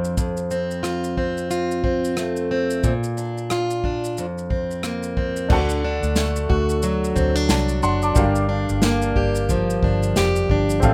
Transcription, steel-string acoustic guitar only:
0, 0, Header, 1, 2, 480
1, 0, Start_track
1, 0, Tempo, 665188
1, 129, Time_signature, 4, 2, 24, 8
1, 7893, End_track
2, 0, Start_track
2, 0, Title_t, "Steel-string acoustic guitar"
2, 0, Program_c, 0, 25
2, 0, Note_on_c, 0, 41, 68
2, 0, Note_on_c, 0, 60, 52
2, 117, Note_off_c, 0, 41, 0
2, 126, Note_on_c, 0, 41, 75
2, 368, Note_off_c, 0, 60, 0
2, 368, Note_on_c, 0, 60, 53
2, 598, Note_on_c, 0, 65, 56
2, 840, Note_off_c, 0, 60, 0
2, 849, Note_on_c, 0, 60, 54
2, 1084, Note_off_c, 0, 65, 0
2, 1087, Note_on_c, 0, 65, 57
2, 1320, Note_off_c, 0, 60, 0
2, 1329, Note_on_c, 0, 60, 49
2, 1570, Note_on_c, 0, 57, 57
2, 1803, Note_off_c, 0, 60, 0
2, 1812, Note_on_c, 0, 60, 55
2, 2048, Note_off_c, 0, 41, 0
2, 2049, Note_on_c, 0, 46, 75
2, 2108, Note_off_c, 0, 57, 0
2, 2108, Note_off_c, 0, 60, 0
2, 2289, Note_on_c, 0, 62, 55
2, 2533, Note_off_c, 0, 65, 0
2, 2535, Note_on_c, 0, 65, 59
2, 2766, Note_off_c, 0, 62, 0
2, 2775, Note_on_c, 0, 62, 51
2, 3010, Note_off_c, 0, 46, 0
2, 3018, Note_on_c, 0, 41, 69
2, 3070, Note_off_c, 0, 62, 0
2, 3070, Note_off_c, 0, 65, 0
2, 3249, Note_on_c, 0, 60, 47
2, 3491, Note_on_c, 0, 58, 55
2, 3723, Note_off_c, 0, 60, 0
2, 3732, Note_on_c, 0, 60, 50
2, 3972, Note_on_c, 0, 50, 75
2, 4028, Note_off_c, 0, 58, 0
2, 4029, Note_off_c, 0, 60, 0
2, 4032, Note_off_c, 0, 41, 0
2, 4217, Note_on_c, 0, 62, 57
2, 4447, Note_on_c, 0, 57, 56
2, 4687, Note_on_c, 0, 66, 65
2, 4933, Note_on_c, 0, 54, 68
2, 5161, Note_off_c, 0, 62, 0
2, 5164, Note_on_c, 0, 60, 57
2, 5308, Note_off_c, 0, 60, 0
2, 5308, Note_on_c, 0, 62, 56
2, 5404, Note_off_c, 0, 66, 0
2, 5412, Note_on_c, 0, 66, 68
2, 5640, Note_off_c, 0, 62, 0
2, 5649, Note_on_c, 0, 62, 61
2, 5889, Note_on_c, 0, 43, 81
2, 5947, Note_off_c, 0, 57, 0
2, 5949, Note_off_c, 0, 54, 0
2, 5949, Note_off_c, 0, 66, 0
2, 6122, Note_off_c, 0, 62, 0
2, 6125, Note_on_c, 0, 62, 61
2, 6371, Note_on_c, 0, 58, 66
2, 6498, Note_off_c, 0, 50, 0
2, 6612, Note_on_c, 0, 67, 65
2, 6856, Note_on_c, 0, 53, 66
2, 7088, Note_off_c, 0, 62, 0
2, 7101, Note_on_c, 0, 62, 54
2, 7336, Note_off_c, 0, 67, 0
2, 7339, Note_on_c, 0, 67, 72
2, 7574, Note_off_c, 0, 62, 0
2, 7583, Note_on_c, 0, 62, 63
2, 7811, Note_off_c, 0, 43, 0
2, 7817, Note_on_c, 0, 45, 89
2, 7870, Note_off_c, 0, 58, 0
2, 7875, Note_off_c, 0, 62, 0
2, 7893, Note_off_c, 0, 45, 0
2, 7893, Note_off_c, 0, 53, 0
2, 7893, Note_off_c, 0, 67, 0
2, 7893, End_track
0, 0, End_of_file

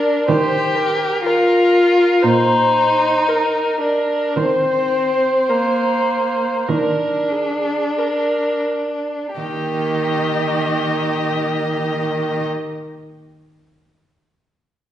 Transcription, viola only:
0, 0, Header, 1, 2, 480
1, 0, Start_track
1, 0, Key_signature, -3, "major"
1, 0, Tempo, 977199
1, 137, Time_signature, 4, 2, 24, 8
1, 1093, Tempo, 1047120
1, 1573, Tempo, 1107011
1, 2533, Tempo, 1192843
1, 3013, Tempo, 1298701
1, 3493, Tempo, 1415094
1, 3973, Tempo, 1312910
1, 5990, End_track
2, 0, Start_track
2, 0, Title_t, "Viola"
2, 0, Program_c, 0, 41
2, 0, Note_on_c, 0, 70, 49
2, 135, Note_off_c, 0, 70, 0
2, 139, Note_on_c, 0, 72, 44
2, 371, Note_on_c, 0, 70, 40
2, 379, Note_off_c, 0, 72, 0
2, 608, Note_off_c, 0, 70, 0
2, 610, Note_on_c, 0, 70, 44
2, 1094, Note_on_c, 0, 72, 44
2, 1101, Note_off_c, 0, 70, 0
2, 1579, Note_on_c, 0, 70, 36
2, 1586, Note_off_c, 0, 72, 0
2, 1807, Note_off_c, 0, 70, 0
2, 1810, Note_on_c, 0, 70, 37
2, 2048, Note_on_c, 0, 72, 42
2, 2055, Note_off_c, 0, 70, 0
2, 3013, Note_on_c, 0, 70, 31
2, 3019, Note_off_c, 0, 72, 0
2, 3249, Note_on_c, 0, 68, 26
2, 3255, Note_off_c, 0, 70, 0
2, 3494, Note_on_c, 0, 70, 25
2, 3499, Note_off_c, 0, 68, 0
2, 3734, Note_off_c, 0, 70, 0
2, 3972, Note_on_c, 0, 58, 25
2, 5088, Note_off_c, 0, 58, 0
2, 5990, End_track
0, 0, End_of_file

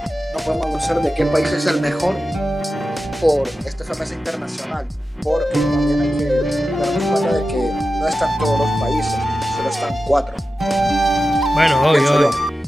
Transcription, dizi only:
0, 0, Header, 1, 2, 480
1, 0, Start_track
1, 0, Tempo, 578035
1, 46, Time_signature, 2, 2, 24, 8
1, 6766, Tempo, 548948
1, 10564, End_track
2, 0, Start_track
2, 0, Title_t, "Dizi"
2, 0, Program_c, 0, 73
2, 50, Note_on_c, 0, 77, 66
2, 83, Note_on_c, 0, 74, 72
2, 92, Note_off_c, 0, 77, 0
2, 291, Note_on_c, 0, 77, 81
2, 304, Note_off_c, 0, 74, 0
2, 518, Note_on_c, 0, 79, 77
2, 530, Note_off_c, 0, 77, 0
2, 885, Note_on_c, 0, 77, 69
2, 898, Note_off_c, 0, 79, 0
2, 987, Note_on_c, 0, 74, 81
2, 1000, Note_off_c, 0, 77, 0
2, 1347, Note_off_c, 0, 74, 0
2, 1368, Note_on_c, 0, 72, 58
2, 1488, Note_on_c, 0, 77, 61
2, 1500, Note_off_c, 0, 72, 0
2, 1515, Note_on_c, 0, 74, 67
2, 1524, Note_off_c, 0, 77, 0
2, 1718, Note_on_c, 0, 77, 75
2, 1731, Note_off_c, 0, 74, 0
2, 1955, Note_on_c, 0, 79, 76
2, 1967, Note_off_c, 0, 77, 0
2, 2685, Note_off_c, 0, 79, 0
2, 4368, Note_on_c, 0, 74, 62
2, 4397, Note_on_c, 0, 72, 67
2, 4405, Note_off_c, 0, 74, 0
2, 4593, Note_off_c, 0, 72, 0
2, 4623, Note_on_c, 0, 74, 79
2, 5225, Note_on_c, 0, 72, 67
2, 5237, Note_off_c, 0, 74, 0
2, 5337, Note_on_c, 0, 74, 78
2, 5349, Note_off_c, 0, 72, 0
2, 5584, Note_on_c, 0, 79, 77
2, 5596, Note_off_c, 0, 74, 0
2, 5610, Note_on_c, 0, 77, 84
2, 5619, Note_off_c, 0, 79, 0
2, 5812, Note_off_c, 0, 77, 0
2, 5817, Note_on_c, 0, 79, 93
2, 5980, Note_off_c, 0, 79, 0
2, 5993, Note_on_c, 0, 81, 57
2, 6039, Note_off_c, 0, 81, 0
2, 6044, Note_on_c, 0, 74, 74
2, 6163, Note_on_c, 0, 77, 69
2, 6175, Note_off_c, 0, 74, 0
2, 6283, Note_on_c, 0, 81, 75
2, 6295, Note_off_c, 0, 77, 0
2, 6319, Note_on_c, 0, 79, 81
2, 6327, Note_off_c, 0, 81, 0
2, 6749, Note_on_c, 0, 81, 104
2, 6762, Note_off_c, 0, 79, 0
2, 6978, Note_off_c, 0, 81, 0
2, 6984, Note_on_c, 0, 84, 99
2, 7024, Note_on_c, 0, 81, 107
2, 7033, Note_off_c, 0, 84, 0
2, 7469, Note_off_c, 0, 81, 0
2, 7469, Note_on_c, 0, 81, 88
2, 7501, Note_on_c, 0, 79, 95
2, 7510, Note_off_c, 0, 81, 0
2, 7716, Note_on_c, 0, 81, 102
2, 7729, Note_off_c, 0, 79, 0
2, 8188, Note_on_c, 0, 77, 83
2, 8201, Note_off_c, 0, 81, 0
2, 8559, Note_off_c, 0, 77, 0
2, 8903, Note_on_c, 0, 79, 121
2, 9630, Note_on_c, 0, 84, 96
2, 9643, Note_off_c, 0, 79, 0
2, 9659, Note_on_c, 0, 81, 104
2, 9668, Note_off_c, 0, 84, 0
2, 9989, Note_on_c, 0, 79, 86
2, 10003, Note_off_c, 0, 81, 0
2, 10104, Note_on_c, 0, 86, 102
2, 10117, Note_off_c, 0, 79, 0
2, 10558, Note_off_c, 0, 86, 0
2, 10564, End_track
0, 0, End_of_file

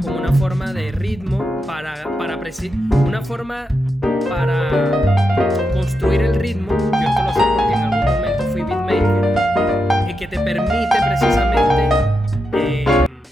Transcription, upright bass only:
0, 0, Header, 1, 3, 480
1, 0, Start_track
1, 0, Tempo, 331675
1, 1522, Time_signature, 4, 2, 24, 8
1, 18905, End_track
2, 0, Start_track
2, 0, Title_t, "Upright bass"
2, 0, Program_c, 0, 32
2, 112, Note_on_c, 0, 51, 80
2, 388, Note_off_c, 0, 51, 0
2, 397, Note_on_c, 0, 49, 94
2, 564, Note_off_c, 0, 49, 0
2, 596, Note_on_c, 0, 48, 71
2, 874, Note_off_c, 0, 48, 0
2, 882, Note_on_c, 0, 46, 84
2, 1086, Note_off_c, 0, 46, 0
2, 1086, Note_on_c, 0, 44, 74
2, 1351, Note_off_c, 0, 44, 0
2, 1359, Note_on_c, 0, 43, 81
2, 1549, Note_on_c, 0, 41, 73
2, 1571, Note_off_c, 0, 43, 0
2, 1819, Note_off_c, 0, 41, 0
2, 1828, Note_on_c, 0, 36, 80
2, 1933, Note_off_c, 0, 36, 0
2, 3740, Note_on_c, 0, 41, 86
2, 3913, Note_off_c, 0, 41, 0
2, 3946, Note_on_c, 0, 45, 77
2, 4216, Note_off_c, 0, 45, 0
2, 4224, Note_on_c, 0, 49, 102
2, 4395, Note_off_c, 0, 49, 0
2, 4422, Note_on_c, 0, 47, 79
2, 4858, Note_off_c, 0, 47, 0
2, 5349, Note_on_c, 0, 48, 82
2, 5820, Note_off_c, 0, 48, 0
2, 5832, Note_on_c, 0, 46, 80
2, 6302, Note_off_c, 0, 46, 0
2, 6309, Note_on_c, 0, 48, 92
2, 6780, Note_off_c, 0, 48, 0
2, 6794, Note_on_c, 0, 50, 88
2, 7263, Note_off_c, 0, 50, 0
2, 7274, Note_on_c, 0, 43, 88
2, 7732, Note_off_c, 0, 43, 0
2, 7741, Note_on_c, 0, 41, 84
2, 8217, Note_off_c, 0, 41, 0
2, 8240, Note_on_c, 0, 36, 82
2, 8707, Note_off_c, 0, 36, 0
2, 8720, Note_on_c, 0, 37, 89
2, 9188, Note_off_c, 0, 37, 0
2, 9199, Note_on_c, 0, 41, 78
2, 9667, Note_off_c, 0, 41, 0
2, 9683, Note_on_c, 0, 38, 86
2, 10150, Note_off_c, 0, 38, 0
2, 10163, Note_on_c, 0, 36, 90
2, 10630, Note_off_c, 0, 36, 0
2, 10649, Note_on_c, 0, 34, 89
2, 11113, Note_off_c, 0, 34, 0
2, 11119, Note_on_c, 0, 33, 87
2, 11588, Note_off_c, 0, 33, 0
2, 11603, Note_on_c, 0, 36, 91
2, 11757, Note_off_c, 0, 36, 0
2, 11757, Note_on_c, 0, 33, 65
2, 11906, Note_off_c, 0, 33, 0
2, 11915, Note_on_c, 0, 31, 67
2, 12058, Note_off_c, 0, 31, 0
2, 12067, Note_on_c, 0, 38, 85
2, 12542, Note_off_c, 0, 38, 0
2, 12548, Note_on_c, 0, 42, 84
2, 13022, Note_off_c, 0, 42, 0
2, 13032, Note_on_c, 0, 43, 86
2, 13504, Note_off_c, 0, 43, 0
2, 13517, Note_on_c, 0, 41, 85
2, 13987, Note_off_c, 0, 41, 0
2, 13995, Note_on_c, 0, 43, 86
2, 14466, Note_off_c, 0, 43, 0
2, 14476, Note_on_c, 0, 41, 85
2, 14762, Note_off_c, 0, 41, 0
2, 14956, Note_on_c, 0, 38, 80
2, 15426, Note_off_c, 0, 38, 0
2, 15432, Note_on_c, 0, 39, 86
2, 15899, Note_off_c, 0, 39, 0
2, 15907, Note_on_c, 0, 37, 83
2, 16382, Note_off_c, 0, 37, 0
2, 16392, Note_on_c, 0, 34, 91
2, 16864, Note_off_c, 0, 34, 0
2, 16871, Note_on_c, 0, 36, 93
2, 17343, Note_off_c, 0, 36, 0
2, 17360, Note_on_c, 0, 32, 92
2, 17828, Note_off_c, 0, 32, 0
2, 17838, Note_on_c, 0, 34, 97
2, 18307, Note_off_c, 0, 34, 0
2, 18318, Note_on_c, 0, 36, 91
2, 18787, Note_off_c, 0, 36, 0
2, 18800, Note_on_c, 0, 38, 87
2, 18905, Note_off_c, 0, 38, 0
2, 18905, End_track
3, 0, Start_track
3, 0, Title_t, "Muted upright bass strokes"
3, 14779, Note_on_c, 9, 29, 43
3, 14924, Note_off_c, 9, 29, 0
3, 18905, End_track
0, 0, End_of_file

